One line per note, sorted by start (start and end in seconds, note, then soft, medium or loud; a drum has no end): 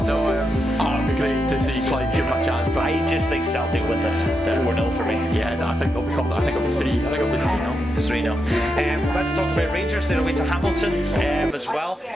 0.00 2.11 A1 medium
0.00 2.13 A3 medium
0.00 0.83 A3 loud
0.00 6.38 E4 medium
0.00 0.32 E4 loud
0.00 2.14 C5 medium
0.00 7.82 G5 loud
0.00 kick loud
0.00 shaker soft
0.15 shaker soft
0.28 0.36 G4 loud
0.28 shaker medium
0.41 0.46 E5 loud
0.41 shaker soft
0.54 0.70 C4 medium
0.54 0.59 G4 medium
0.54 kick loud
0.54 shaker soft
0.68 0.80 C5 medium
0.68 shaker soft
0.81 1.09 B3 loud
0.81 1.12 D4 medium
0.81 shaker medium
0.95 shaker soft
1.07 1.87 C4 loud
1.07 1.15 G4 loud
1.07 kick loud
1.07 shaker soft
1.21 1.26 E5 loud
1.21 shaker soft
1.34 1.39 G4 medium
1.34 shaker medium
1.48 1.59 C5 medium
1.48 shaker soft
1.60 1.91 C4 medium
1.60 kick loud
1.60 shaker soft
1.74 shaker soft
1.87 1.95 G4 loud
1.87 shaker medium
2.00 2.05 E5 loud
2.00 shaker soft
2.13 6.36 E2 medium
2.13 6.38 E3 medium
2.13 2.42 E4 loud
2.13 2.45 E4 loud
2.13 2.18 G4 medium
2.13 kick loud
2.13 shaker soft
2.27 2.39 D5 medium
2.27 shaker soft
2.31 7.60 D5 medium
2.40 2.68 D4 loud
2.40 shaker medium
2.53 shaker soft
2.66 2.82 D4 medium
2.66 3.19 E4 loud
2.66 2.75 G4 loud
2.66 kick loud
2.66 shaker soft
2.80 2.85 E5 loud
2.80 shaker soft
2.93 3.24 E4 medium
2.93 2.98 G4 medium
2.93 shaker medium
3.06 3.18 D5 medium
3.06 shaker soft
3.19 3.48 E4 loud
3.19 kick loud
3.19 shaker soft
3.33 shaker soft
3.46 3.75 D4 loud
3.46 3.54 G4 loud
3.46 shaker medium
3.60 3.64 E5 loud
3.60 shaker soft
3.73 4.04 D4 medium
3.73 4.28 E4 loud
3.73 3.77 G4 medium
3.73 kick loud
3.73 shaker soft
3.86 3.98 D5 medium
3.86 shaker soft
4.00 shaker medium
4.13 shaker soft
4.25 4.55 D4 loud
4.25 4.57 E4 loud
4.25 4.34 G4 loud
4.25 kick loud
4.25 shaker soft
4.39 4.44 E5 loud
4.39 shaker soft
4.53 5.35 C4 medium
4.53 4.57 G4 medium
4.53 shaker medium
4.66 4.78 D5 medium
4.66 shaker soft
4.79 4.94 D4 medium
4.79 kick loud
4.79 shaker soft
4.93 shaker soft
5.05 5.36 E4 medium
5.05 5.13 G4 medium
5.05 shaker medium
5.19 5.24 E5 loud
5.19 shaker soft
5.32 5.86 B3 medium
5.32 5.37 G4 medium
5.32 kick loud
5.32 shaker soft
5.45 5.57 D5 medium
5.45 shaker soft
5.58 5.67 B4 medium
5.58 shaker medium
5.72 shaker soft
5.85 6.16 D4 medium
5.85 5.93 G5 medium
5.85 kick medium
5.85 shaker soft
5.98 6.03 B4 medium
5.98 shaker soft
6.12 6.24 B5 loud
6.12 shaker medium
6.25 6.33 G4 medium
6.25 shaker soft
6.38 10.60 D2 medium
6.38 10.63 D3 medium
6.38 6.67 D4 medium
6.38 6.69 F4 medium
6.38 6.46 A4 medium
6.38 kick loud
6.38 shaker soft
6.51 6.56 A5 loud
6.51 shaker soft
6.65 6.95 C4 medium
6.65 6.70 A4 medium
6.65 shaker medium
6.74 11.51 D4 medium
6.74 6.90 D6 medium
6.78 shaker soft
6.91 7.07 D4 medium
6.91 7.47 D4 loud
6.91 kick loud
6.91 shaker soft
7.05 shaker soft
7.17 7.49 E4 medium
7.17 7.26 A4 medium
7.17 shaker medium
7.31 7.36 A5 loud
7.31 shaker soft
7.44 8.00 B3 loud
7.44 7.49 A4 medium
7.44 kick loud
7.44 shaker soft
7.48 11.51 A4 medium
7.57 7.69 D6 medium
7.57 shaker soft
7.71 shaker medium
7.84 shaker soft
7.97 8.38 A3 medium
7.97 8.29 D4 medium
7.97 8.05 A4 loud
7.97 kick loud
7.97 shaker soft
8.10 8.15 A5 loud
8.10 shaker soft
8.23 8.29 A4 medium
8.23 shaker medium
8.37 8.49 D6 medium
8.37 shaker soft
8.50 8.82 F4 medium
8.50 8.80 F4 loud
8.50 kick loud
8.50 shaker soft
8.64 shaker soft
8.76 8.99 E4 loud
8.76 8.85 A4 loud
8.76 shaker medium
8.90 8.95 A5 loud
8.90 shaker soft
8.98 9.06 G4 medium
9.03 9.19 D4 medium
9.03 9.59 F4 loud
9.03 9.08 A4 medium
9.03 kick loud
9.03 shaker soft
9.16 9.28 D6 medium
9.16 shaker soft
9.30 9.61 E4 medium
9.30 shaker medium
9.43 shaker soft
9.56 10.10 D4 loud
9.56 9.64 A4 loud
9.56 kick loud
9.56 shaker soft
9.69 9.74 A5 loud
9.69 shaker soft
9.82 9.88 A4 medium
9.82 shaker medium
9.96 10.08 D6 medium
9.96 shaker soft
10.09 10.48 C4 loud
10.09 10.41 D4 medium
10.09 kick loud
10.09 shaker soft
10.23 shaker soft
10.36 10.44 A4 loud
10.36 shaker medium
10.49 10.54 A5 loud
10.49 shaker soft
10.62 11.51 G1 medium
10.62 11.51 G3 medium
10.62 10.92 E4 loud
10.62 10.94 F4 loud
10.62 10.67 G4 medium
10.62 kick loud
10.62 shaker soft
10.76 10.88 G5 medium
10.76 shaker soft
10.90 11.19 D4 loud
10.90 shaker medium
10.95 11.51 C5 medium
11.03 shaker soft
11.16 11.32 D4 medium
11.16 11.51 E4 loud
11.16 11.24 G4 loud
11.16 kick loud
11.16 shaker soft
11.29 11.34 F5 loud
11.29 shaker soft
11.42 11.51 E4 medium
11.42 11.47 G4 medium
11.42 shaker medium